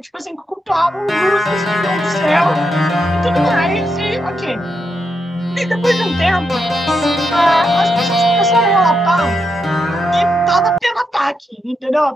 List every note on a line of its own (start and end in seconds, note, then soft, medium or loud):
0.68 3.78 C3 soft
1.08 1.45 G#3 medium
1.45 2.24 F3 medium
1.45 1.66 G3 medium
1.66 1.83 G#3 medium
1.83 1.98 G3 medium
1.99 2.13 G#3 medium
2.14 2.27 G3 medium
2.24 4.55 F3 soft
2.24 2.41 F3 medium
2.42 2.55 D#3 medium
2.55 2.71 D3 medium
2.71 2.89 D#3 medium
2.89 3.37 F3 medium
3.00 6.10 F2 soft
3.36 3.50 D3 medium
3.50 4.25 C3 medium
3.78 6.87 C3 soft
4.25 4.43 B2 medium
4.43 4.97 A#2 medium
4.55 5.34 F3 medium
5.34 7.65 F3 medium
5.84 6.49 C4 medium
6.10 9.20 F2 soft
6.50 6.70 A#3 medium
6.70 6.88 C4 medium
6.87 9.97 C3 soft
6.87 7.03 D#4 medium
7.02 7.16 D4 medium
7.17 7.31 C4 medium
7.31 7.45 A#3 medium
7.46 7.63 G#3 medium
7.64 8.42 F3 soft
7.64 7.95 A#3 medium
7.96 8.09 C4 medium
8.10 8.56 A#3 medium
8.42 10.75 F3 medium
8.55 8.74 A3 medium
8.74 9.17 G#3 medium
9.18 10.78 F2 soft
9.18 9.63 G3 medium
9.63 9.86 D#3 medium
9.86 10.00 E3 medium
9.98 10.78 C3 medium
9.98 10.78 F3 medium
10.75 10.78 F3 medium